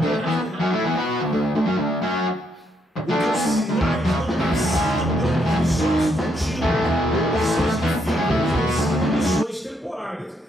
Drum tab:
SD |--------|--------|--o---o-|--o---o-|
FT |--------|--------|oooooooo|oooooooo|
BD |--------|--------|o--oo---|o--oo---|

SD |--o---o-|
FT |oooooooo|
BD |o--oo---|